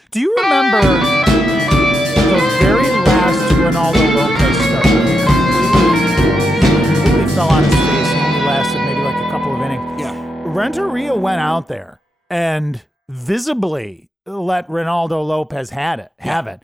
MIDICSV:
0, 0, Header, 1, 5, 480
1, 0, Start_track
1, 0, Tempo, 446429
1, 883, Time_signature, 4, 2, 24, 8
1, 5680, Tempo, 442804
1, 14578, End_track
2, 0, Start_track
2, 0, Title_t, "Lead electric guitar"
2, 0, Program_c, 0, 29
2, 400, Note_on_c, 0, 67, 67
2, 855, Note_on_c, 0, 71, 92
2, 896, Note_off_c, 0, 67, 0
2, 1091, Note_off_c, 0, 71, 0
2, 1091, Note_on_c, 0, 74, 78
2, 1324, Note_off_c, 0, 74, 0
2, 1329, Note_on_c, 0, 76, 79
2, 1804, Note_off_c, 0, 76, 0
2, 1808, Note_on_c, 0, 74, 85
2, 2522, Note_on_c, 0, 72, 79
2, 2570, Note_off_c, 0, 74, 0
2, 3942, Note_off_c, 0, 72, 0
2, 4229, Note_on_c, 0, 69, 67
2, 4686, Note_off_c, 0, 69, 0
2, 4691, Note_on_c, 0, 70, 89
2, 4942, Note_on_c, 0, 73, 81
2, 4955, Note_off_c, 0, 70, 0
2, 5163, Note_off_c, 0, 73, 0
2, 5176, Note_on_c, 0, 73, 81
2, 5662, Note_on_c, 0, 72, 97
2, 5683, Note_off_c, 0, 73, 0
2, 6382, Note_off_c, 0, 72, 0
2, 6387, Note_on_c, 0, 70, 79
2, 7793, Note_off_c, 0, 70, 0
2, 8326, Note_on_c, 0, 71, 85
2, 12424, Note_off_c, 0, 71, 0
2, 14578, End_track
3, 0, Start_track
3, 0, Title_t, "Clean electric guitar"
3, 0, Program_c, 1, 27
3, 874, Note_on_c, 1, 52, 80
3, 889, Note_on_c, 1, 55, 72
3, 897, Note_on_c, 1, 59, 86
3, 904, Note_on_c, 1, 64, 90
3, 1344, Note_off_c, 1, 52, 0
3, 1357, Note_off_c, 1, 55, 0
3, 1357, Note_on_c, 1, 52, 59
3, 1367, Note_off_c, 1, 59, 0
3, 1370, Note_on_c, 1, 55, 76
3, 1379, Note_off_c, 1, 64, 0
3, 1380, Note_on_c, 1, 59, 75
3, 1391, Note_on_c, 1, 64, 85
3, 1595, Note_off_c, 1, 64, 0
3, 1608, Note_on_c, 1, 64, 51
3, 1613, Note_off_c, 1, 59, 0
3, 1624, Note_off_c, 1, 55, 0
3, 1626, Note_on_c, 1, 59, 57
3, 1637, Note_on_c, 1, 55, 55
3, 1823, Note_off_c, 1, 52, 0
3, 1836, Note_off_c, 1, 55, 0
3, 1836, Note_on_c, 1, 52, 52
3, 1845, Note_off_c, 1, 59, 0
3, 1849, Note_on_c, 1, 55, 59
3, 1855, Note_off_c, 1, 64, 0
3, 1858, Note_on_c, 1, 59, 57
3, 1868, Note_on_c, 1, 64, 55
3, 2302, Note_off_c, 1, 52, 0
3, 2315, Note_on_c, 1, 52, 61
3, 2317, Note_off_c, 1, 55, 0
3, 2327, Note_off_c, 1, 59, 0
3, 2330, Note_on_c, 1, 55, 68
3, 2338, Note_off_c, 1, 64, 0
3, 2340, Note_on_c, 1, 59, 64
3, 2351, Note_on_c, 1, 64, 73
3, 2537, Note_off_c, 1, 64, 0
3, 2550, Note_on_c, 1, 64, 61
3, 2554, Note_off_c, 1, 59, 0
3, 2565, Note_off_c, 1, 55, 0
3, 2567, Note_on_c, 1, 59, 68
3, 2577, Note_on_c, 1, 55, 59
3, 2784, Note_off_c, 1, 64, 0
3, 2784, Note_on_c, 1, 41, 74
3, 2787, Note_off_c, 1, 52, 0
3, 2790, Note_on_c, 1, 48, 75
3, 2793, Note_off_c, 1, 59, 0
3, 2798, Note_off_c, 1, 55, 0
3, 2805, Note_on_c, 1, 53, 77
3, 2808, Note_on_c, 1, 57, 81
3, 2813, Note_on_c, 1, 60, 88
3, 2820, Note_on_c, 1, 65, 82
3, 3255, Note_off_c, 1, 41, 0
3, 3258, Note_off_c, 1, 48, 0
3, 3268, Note_on_c, 1, 41, 67
3, 3270, Note_on_c, 1, 48, 64
3, 3273, Note_off_c, 1, 57, 0
3, 3276, Note_off_c, 1, 53, 0
3, 3279, Note_off_c, 1, 60, 0
3, 3280, Note_on_c, 1, 53, 78
3, 3286, Note_on_c, 1, 57, 72
3, 3292, Note_on_c, 1, 60, 81
3, 3293, Note_off_c, 1, 65, 0
3, 3297, Note_on_c, 1, 65, 77
3, 3507, Note_off_c, 1, 65, 0
3, 3511, Note_off_c, 1, 60, 0
3, 3512, Note_on_c, 1, 65, 57
3, 3518, Note_off_c, 1, 57, 0
3, 3524, Note_on_c, 1, 60, 52
3, 3531, Note_on_c, 1, 57, 58
3, 3538, Note_off_c, 1, 53, 0
3, 3542, Note_on_c, 1, 53, 45
3, 3737, Note_off_c, 1, 53, 0
3, 3749, Note_off_c, 1, 57, 0
3, 3750, Note_on_c, 1, 53, 59
3, 3757, Note_off_c, 1, 41, 0
3, 3759, Note_off_c, 1, 48, 0
3, 3762, Note_on_c, 1, 57, 60
3, 3763, Note_off_c, 1, 60, 0
3, 3773, Note_off_c, 1, 65, 0
3, 3776, Note_on_c, 1, 60, 59
3, 3785, Note_on_c, 1, 65, 68
3, 4227, Note_off_c, 1, 53, 0
3, 4239, Note_off_c, 1, 57, 0
3, 4240, Note_on_c, 1, 53, 63
3, 4249, Note_off_c, 1, 60, 0
3, 4252, Note_on_c, 1, 57, 75
3, 4259, Note_off_c, 1, 65, 0
3, 4261, Note_on_c, 1, 60, 65
3, 4272, Note_on_c, 1, 65, 71
3, 4471, Note_off_c, 1, 65, 0
3, 4483, Note_off_c, 1, 60, 0
3, 4484, Note_on_c, 1, 65, 71
3, 4494, Note_off_c, 1, 57, 0
3, 4496, Note_on_c, 1, 60, 57
3, 4504, Note_off_c, 1, 53, 0
3, 4507, Note_on_c, 1, 57, 65
3, 4516, Note_on_c, 1, 53, 52
3, 4710, Note_off_c, 1, 65, 0
3, 4716, Note_off_c, 1, 60, 0
3, 4719, Note_off_c, 1, 53, 0
3, 4720, Note_on_c, 1, 46, 83
3, 4722, Note_off_c, 1, 57, 0
3, 4732, Note_on_c, 1, 53, 72
3, 4739, Note_on_c, 1, 58, 80
3, 4743, Note_on_c, 1, 61, 88
3, 4750, Note_on_c, 1, 65, 90
3, 5192, Note_off_c, 1, 46, 0
3, 5205, Note_off_c, 1, 53, 0
3, 5205, Note_on_c, 1, 46, 78
3, 5218, Note_off_c, 1, 61, 0
3, 5218, Note_on_c, 1, 53, 65
3, 5219, Note_off_c, 1, 58, 0
3, 5223, Note_on_c, 1, 58, 69
3, 5225, Note_off_c, 1, 65, 0
3, 5231, Note_on_c, 1, 61, 75
3, 5238, Note_on_c, 1, 65, 80
3, 5421, Note_off_c, 1, 65, 0
3, 5434, Note_on_c, 1, 65, 69
3, 5441, Note_off_c, 1, 61, 0
3, 5454, Note_on_c, 1, 61, 62
3, 5469, Note_off_c, 1, 58, 0
3, 5473, Note_on_c, 1, 58, 51
3, 5655, Note_off_c, 1, 53, 0
3, 5667, Note_off_c, 1, 58, 0
3, 5668, Note_on_c, 1, 53, 54
3, 5680, Note_on_c, 1, 58, 59
3, 5683, Note_off_c, 1, 46, 0
3, 5684, Note_off_c, 1, 61, 0
3, 5690, Note_off_c, 1, 65, 0
3, 5697, Note_on_c, 1, 61, 58
3, 5703, Note_on_c, 1, 65, 61
3, 6134, Note_off_c, 1, 53, 0
3, 6144, Note_off_c, 1, 58, 0
3, 6147, Note_on_c, 1, 53, 64
3, 6157, Note_on_c, 1, 58, 59
3, 6161, Note_off_c, 1, 61, 0
3, 6170, Note_off_c, 1, 65, 0
3, 6174, Note_on_c, 1, 61, 70
3, 6183, Note_on_c, 1, 65, 71
3, 6367, Note_off_c, 1, 65, 0
3, 6380, Note_on_c, 1, 65, 72
3, 6390, Note_off_c, 1, 61, 0
3, 6403, Note_off_c, 1, 58, 0
3, 6403, Note_on_c, 1, 61, 67
3, 6416, Note_on_c, 1, 58, 54
3, 6618, Note_off_c, 1, 65, 0
3, 6622, Note_off_c, 1, 53, 0
3, 6628, Note_on_c, 1, 43, 70
3, 6630, Note_off_c, 1, 61, 0
3, 6636, Note_off_c, 1, 58, 0
3, 6638, Note_on_c, 1, 50, 78
3, 6641, Note_on_c, 1, 55, 80
3, 6651, Note_on_c, 1, 58, 83
3, 6658, Note_on_c, 1, 62, 81
3, 6664, Note_on_c, 1, 67, 87
3, 7100, Note_off_c, 1, 43, 0
3, 7104, Note_off_c, 1, 50, 0
3, 7113, Note_on_c, 1, 43, 67
3, 7115, Note_off_c, 1, 55, 0
3, 7117, Note_on_c, 1, 50, 78
3, 7119, Note_off_c, 1, 58, 0
3, 7127, Note_off_c, 1, 62, 0
3, 7128, Note_on_c, 1, 55, 72
3, 7132, Note_on_c, 1, 58, 74
3, 7136, Note_off_c, 1, 67, 0
3, 7140, Note_on_c, 1, 62, 73
3, 7149, Note_on_c, 1, 67, 81
3, 7338, Note_off_c, 1, 67, 0
3, 7351, Note_on_c, 1, 67, 55
3, 7354, Note_off_c, 1, 62, 0
3, 7364, Note_off_c, 1, 58, 0
3, 7367, Note_on_c, 1, 62, 61
3, 7373, Note_off_c, 1, 55, 0
3, 7377, Note_on_c, 1, 58, 57
3, 7386, Note_on_c, 1, 55, 51
3, 7581, Note_off_c, 1, 55, 0
3, 7594, Note_on_c, 1, 55, 58
3, 7595, Note_off_c, 1, 58, 0
3, 7599, Note_off_c, 1, 43, 0
3, 7601, Note_off_c, 1, 50, 0
3, 7608, Note_on_c, 1, 58, 58
3, 7612, Note_off_c, 1, 62, 0
3, 7618, Note_off_c, 1, 67, 0
3, 7625, Note_on_c, 1, 62, 59
3, 7631, Note_on_c, 1, 67, 56
3, 8063, Note_off_c, 1, 55, 0
3, 8076, Note_on_c, 1, 55, 63
3, 8078, Note_off_c, 1, 58, 0
3, 8086, Note_off_c, 1, 62, 0
3, 8091, Note_on_c, 1, 58, 66
3, 8095, Note_off_c, 1, 67, 0
3, 8099, Note_on_c, 1, 62, 66
3, 8108, Note_on_c, 1, 67, 72
3, 8319, Note_on_c, 1, 40, 94
3, 8320, Note_off_c, 1, 55, 0
3, 8327, Note_off_c, 1, 58, 0
3, 8331, Note_off_c, 1, 62, 0
3, 8331, Note_on_c, 1, 47, 89
3, 8336, Note_off_c, 1, 67, 0
3, 8341, Note_on_c, 1, 52, 86
3, 8347, Note_on_c, 1, 55, 102
3, 8355, Note_on_c, 1, 64, 95
3, 8356, Note_on_c, 1, 67, 94
3, 12460, Note_off_c, 1, 40, 0
3, 12472, Note_off_c, 1, 47, 0
3, 12483, Note_off_c, 1, 52, 0
3, 12488, Note_off_c, 1, 55, 0
3, 12497, Note_off_c, 1, 64, 0
3, 12498, Note_off_c, 1, 67, 0
3, 14578, End_track
4, 0, Start_track
4, 0, Title_t, "Picked electric bass"
4, 0, Program_c, 2, 34
4, 4722, Note_on_c, 2, 34, 85
4, 5096, Note_off_c, 2, 34, 0
4, 5205, Note_on_c, 2, 34, 74
4, 5391, Note_off_c, 2, 34, 0
4, 5443, Note_on_c, 2, 34, 74
4, 5629, Note_off_c, 2, 34, 0
4, 5684, Note_on_c, 2, 34, 72
4, 5870, Note_off_c, 2, 34, 0
4, 5931, Note_on_c, 2, 34, 72
4, 6115, Note_off_c, 2, 34, 0
4, 6170, Note_on_c, 2, 34, 83
4, 6354, Note_off_c, 2, 34, 0
4, 6408, Note_on_c, 2, 34, 77
4, 6593, Note_off_c, 2, 34, 0
4, 6651, Note_on_c, 2, 31, 75
4, 7022, Note_off_c, 2, 31, 0
4, 7127, Note_on_c, 2, 31, 70
4, 7313, Note_off_c, 2, 31, 0
4, 7361, Note_on_c, 2, 31, 67
4, 7549, Note_off_c, 2, 31, 0
4, 7608, Note_on_c, 2, 31, 73
4, 7793, Note_off_c, 2, 31, 0
4, 7842, Note_on_c, 2, 31, 64
4, 8029, Note_off_c, 2, 31, 0
4, 8083, Note_on_c, 2, 31, 78
4, 8270, Note_off_c, 2, 31, 0
4, 8324, Note_on_c, 2, 28, 86
4, 12422, Note_off_c, 2, 28, 0
4, 14578, End_track
5, 0, Start_track
5, 0, Title_t, "Drums"
5, 881, Note_on_c, 9, 42, 48
5, 885, Note_on_c, 9, 36, 88
5, 988, Note_off_c, 9, 42, 0
5, 993, Note_off_c, 9, 36, 0
5, 1117, Note_on_c, 9, 42, 54
5, 1225, Note_off_c, 9, 42, 0
5, 1358, Note_on_c, 9, 42, 52
5, 1363, Note_on_c, 9, 36, 92
5, 1368, Note_on_c, 9, 38, 86
5, 1465, Note_off_c, 9, 42, 0
5, 1471, Note_off_c, 9, 36, 0
5, 1476, Note_off_c, 9, 38, 0
5, 1594, Note_on_c, 9, 42, 49
5, 1701, Note_off_c, 9, 42, 0
5, 1716, Note_on_c, 9, 42, 50
5, 1823, Note_off_c, 9, 42, 0
5, 1835, Note_on_c, 9, 42, 55
5, 1844, Note_on_c, 9, 36, 88
5, 1943, Note_off_c, 9, 42, 0
5, 1951, Note_off_c, 9, 36, 0
5, 2083, Note_on_c, 9, 42, 53
5, 2190, Note_off_c, 9, 42, 0
5, 2203, Note_on_c, 9, 42, 53
5, 2310, Note_off_c, 9, 42, 0
5, 2318, Note_on_c, 9, 42, 44
5, 2325, Note_on_c, 9, 36, 71
5, 2329, Note_on_c, 9, 38, 77
5, 2426, Note_off_c, 9, 42, 0
5, 2433, Note_off_c, 9, 36, 0
5, 2437, Note_off_c, 9, 38, 0
5, 2563, Note_on_c, 9, 42, 59
5, 2670, Note_off_c, 9, 42, 0
5, 2682, Note_on_c, 9, 42, 59
5, 2789, Note_off_c, 9, 42, 0
5, 2802, Note_on_c, 9, 42, 46
5, 2807, Note_on_c, 9, 36, 86
5, 2910, Note_off_c, 9, 42, 0
5, 2915, Note_off_c, 9, 36, 0
5, 3046, Note_on_c, 9, 42, 60
5, 3154, Note_off_c, 9, 42, 0
5, 3284, Note_on_c, 9, 42, 50
5, 3287, Note_on_c, 9, 36, 89
5, 3295, Note_on_c, 9, 38, 104
5, 3391, Note_off_c, 9, 42, 0
5, 3394, Note_off_c, 9, 36, 0
5, 3402, Note_off_c, 9, 38, 0
5, 3526, Note_on_c, 9, 42, 51
5, 3634, Note_off_c, 9, 42, 0
5, 3645, Note_on_c, 9, 42, 53
5, 3656, Note_on_c, 9, 38, 28
5, 3752, Note_off_c, 9, 42, 0
5, 3755, Note_on_c, 9, 42, 55
5, 3763, Note_off_c, 9, 38, 0
5, 3765, Note_on_c, 9, 36, 103
5, 3862, Note_off_c, 9, 42, 0
5, 3872, Note_off_c, 9, 36, 0
5, 3998, Note_on_c, 9, 42, 52
5, 4106, Note_off_c, 9, 42, 0
5, 4122, Note_on_c, 9, 42, 47
5, 4230, Note_off_c, 9, 42, 0
5, 4239, Note_on_c, 9, 42, 46
5, 4245, Note_on_c, 9, 36, 80
5, 4250, Note_on_c, 9, 38, 78
5, 4347, Note_off_c, 9, 42, 0
5, 4352, Note_off_c, 9, 36, 0
5, 4357, Note_off_c, 9, 38, 0
5, 4483, Note_on_c, 9, 42, 50
5, 4591, Note_off_c, 9, 42, 0
5, 4720, Note_on_c, 9, 42, 53
5, 4725, Note_on_c, 9, 36, 95
5, 4828, Note_off_c, 9, 42, 0
5, 4832, Note_off_c, 9, 36, 0
5, 4963, Note_on_c, 9, 42, 55
5, 5071, Note_off_c, 9, 42, 0
5, 5204, Note_on_c, 9, 36, 97
5, 5204, Note_on_c, 9, 42, 57
5, 5214, Note_on_c, 9, 38, 99
5, 5311, Note_off_c, 9, 42, 0
5, 5312, Note_off_c, 9, 36, 0
5, 5322, Note_off_c, 9, 38, 0
5, 5448, Note_on_c, 9, 42, 55
5, 5556, Note_off_c, 9, 42, 0
5, 5571, Note_on_c, 9, 42, 54
5, 5678, Note_off_c, 9, 42, 0
5, 5686, Note_on_c, 9, 36, 99
5, 5693, Note_on_c, 9, 42, 57
5, 5794, Note_off_c, 9, 36, 0
5, 5802, Note_off_c, 9, 42, 0
5, 5931, Note_on_c, 9, 42, 63
5, 6040, Note_off_c, 9, 42, 0
5, 6054, Note_on_c, 9, 42, 49
5, 6163, Note_off_c, 9, 42, 0
5, 6168, Note_on_c, 9, 36, 88
5, 6174, Note_on_c, 9, 42, 48
5, 6185, Note_on_c, 9, 38, 80
5, 6277, Note_off_c, 9, 36, 0
5, 6283, Note_off_c, 9, 42, 0
5, 6294, Note_off_c, 9, 38, 0
5, 6412, Note_on_c, 9, 42, 54
5, 6520, Note_off_c, 9, 42, 0
5, 6533, Note_on_c, 9, 42, 61
5, 6641, Note_off_c, 9, 42, 0
5, 6647, Note_on_c, 9, 42, 60
5, 6648, Note_on_c, 9, 36, 80
5, 6755, Note_off_c, 9, 42, 0
5, 6756, Note_off_c, 9, 36, 0
5, 6890, Note_on_c, 9, 42, 61
5, 6998, Note_off_c, 9, 42, 0
5, 7127, Note_on_c, 9, 36, 101
5, 7130, Note_on_c, 9, 42, 49
5, 7141, Note_on_c, 9, 38, 105
5, 7235, Note_off_c, 9, 36, 0
5, 7238, Note_off_c, 9, 42, 0
5, 7249, Note_off_c, 9, 38, 0
5, 7364, Note_on_c, 9, 42, 55
5, 7473, Note_off_c, 9, 42, 0
5, 7484, Note_on_c, 9, 42, 53
5, 7592, Note_off_c, 9, 42, 0
5, 7605, Note_on_c, 9, 42, 52
5, 7606, Note_on_c, 9, 36, 91
5, 7713, Note_off_c, 9, 42, 0
5, 7714, Note_off_c, 9, 36, 0
5, 7845, Note_on_c, 9, 42, 60
5, 7953, Note_off_c, 9, 42, 0
5, 7968, Note_on_c, 9, 42, 44
5, 8076, Note_off_c, 9, 42, 0
5, 8084, Note_on_c, 9, 36, 85
5, 8093, Note_on_c, 9, 38, 45
5, 8192, Note_off_c, 9, 36, 0
5, 8201, Note_off_c, 9, 38, 0
5, 8212, Note_on_c, 9, 38, 45
5, 8319, Note_on_c, 9, 49, 76
5, 8320, Note_off_c, 9, 38, 0
5, 8323, Note_on_c, 9, 36, 95
5, 8428, Note_off_c, 9, 49, 0
5, 8431, Note_off_c, 9, 36, 0
5, 14578, End_track
0, 0, End_of_file